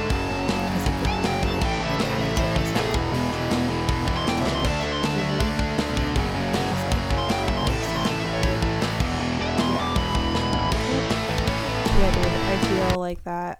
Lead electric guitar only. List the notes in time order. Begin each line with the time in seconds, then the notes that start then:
Already playing: A5
1.07 A5
1.26 G5
1.45 A5
1.65 G5
1.82 E5
2.02 C5
2.21 E5
2.40 C5
2.57 A4
2.77 G#4
4.17 C6
4.28 G5
4.41 E5
4.54 C6
4.67 A5
4.80 E5
4.92 C6
5.05 A5
5.18 E5
5.29 D5
7.18 C6
7.30 G5
7.43 E5
7.57 C6
7.69 A5
7.82 E5
7.96 C6
8.09 A5
8.20 E5
8.33 C#5
9.41 E5
9.60 C6
9.80 D6
9.98 B5
10.72 A3 A4
11.29 B3 B4
11.48 C#4 C#5
11.68 B3 B4
11.86 A3 A4
12.23 E4 E5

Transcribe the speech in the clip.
Because if it was with like my dad, I was with my stepmom, who was like a total bitch. Mm-hmm. And then it was like always sad leaving my dad. Yeah. Yep. Yeah, dude. I feel like that.